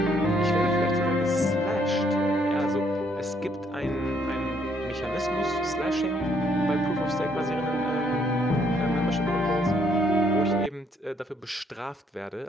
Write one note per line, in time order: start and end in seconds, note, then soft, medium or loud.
0.00 0.20 A#1 medium
0.00 0.27 G3 medium
0.00 0.27 D4 soft
0.00 0.20 G4 soft
0.00 0.26 G4 medium
0.00 0.20 A#4 medium
0.07 0.26 D#4 medium
0.23 1.37 G#2 medium
0.23 1.40 F3 medium
0.23 1.03 F4 loud
0.23 2.63 C5 medium
0.62 1.25 C4 soft
1.01 1.42 C4 medium
1.01 1.37 F4 soft
1.01 1.37 C5 soft
1.41 3.79 G2 medium
1.41 3.18 G3 medium
1.41 3.42 D4 medium
1.81 2.45 D4 soft
2.21 2.85 B4 soft
2.61 3.62 B4 medium
2.61 3.25 D5 soft
3.01 3.66 G4 soft
3.42 3.82 D4 soft
3.82 6.16 C2 medium
3.82 4.65 C4 medium
3.82 6.16 D#5 medium
4.22 4.86 D#4 soft
4.62 5.05 G4 medium
4.62 5.26 C5 soft
5.01 6.22 D#3 medium
5.01 5.83 F4 medium
5.01 5.65 D#5 soft
5.41 6.05 G4 soft
5.80 6.20 D#4 soft
5.80 6.21 D#4 medium
6.20 8.45 B1 medium
6.20 8.49 D3 soft
6.20 6.98 D4 medium
6.20 9.67 G5 soft
6.58 7.20 D4 soft
6.97 7.34 C4 medium
6.97 7.58 D5 soft
7.35 8.50 B3 medium
7.35 7.96 G4 soft
7.73 8.34 D4 soft
8.12 8.50 B2 soft
8.49 9.63 A#1 medium
8.49 9.67 D3 medium
8.49 9.28 A#3 medium
8.89 9.51 D4 soft
9.26 9.68 F4 medium
9.26 9.62 G4 soft
9.26 9.62 D5 soft
9.66 10.66 G2 medium
9.66 10.66 G3 medium
9.66 10.51 D#4 medium
9.66 10.66 F5 medium
10.08 10.66 F4 soft
10.50 10.66 D4 medium
10.50 10.66 G#4 soft
10.50 10.66 B4 soft